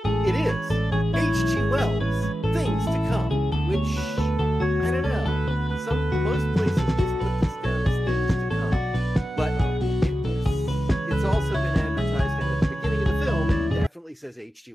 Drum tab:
HH |----------------|----------------|----------------|----------------|
SD |----------------|----------------|----------------|------------oooo|
T1 |----------------|----------------|----------------|----------------|
T2 |----------------|----------------|----------------|----------------|
FT |----------------|----------------|----------------|----------------|
BD |----------------|----------------|----------------|----------------|

HH |x-o-x-o-x-o-x-o-|x-o-x-o-x-o-x-o-|x-o-x-o-x-o-x-o-|x-o-x-o-x-o-----|
SD |----o-------o---|----o-------o---|----o-------o---|----o-------o---|
T1 |----------------|----------------|----------------|-------------o--|
T2 |----------------|----------------|----------------|--------------o-|
FT |----------------|----------------|----------------|---------------o|
BD |o---o---o---o---|o---o---o---o---|o---o---o---o---|o---o---o---o---|